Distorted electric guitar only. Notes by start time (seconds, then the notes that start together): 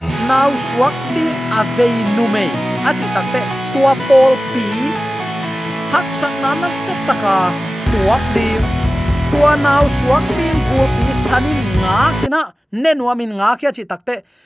0.09 E2 B2 E3
0.35 B2 E3
0.60 E2 B2 E3
0.83 E2 B2 E3
1.07 E2 B2 E3
1.32 E2 B2 E3
1.56 E2 B2 E3
1.80 B2 E3
2.03 B2 F#3 B3
2.28 F#3 B3
2.52 B2 F#3 B3
2.75 B2 F#3 B3
2.99 B2 F#3 B3
3.24 B2 F#3 B3
3.48 B2 F#3 B3
3.73 F#3 B3
3.97 A2 E3 A3
4.22 E3 A3
4.45 A2 E3 A3
4.69 A2 E3 A3
4.93 A2 E3 A3
5.18 A2 E3 A3
5.42 A2 E3 A3
5.66 E3 A3
5.91 A2 E3 A3
6.16 E3 A3
6.41 A2 E3 A3
6.64 A2 E3 A3
6.89 A2 E3 A3
7.14 A2 E3 A3
7.37 A2 E3 A3
7.62 E3 A3
7.86 E2 B2 E3
8.11 B2 E3
8.37 E2 B2 E3
8.59 E2 B2 E3
8.85 E2 B2 E3
9.10 E2 B2 E3
9.34 E2 B2 E3
9.57 B2 E3
9.82 B2 F#3 B3
10.06 F#3 B3
10.30 B2 F#3 B3
10.54 B2 F#3 B3
10.77 B2 F#3 B3
11.01 B2 F#3 B3
11.25 B2 F#3 B3
11.50 F#3 B3
11.73 A2 E3 A3
11.98 E3 A3
12.21 A2 E3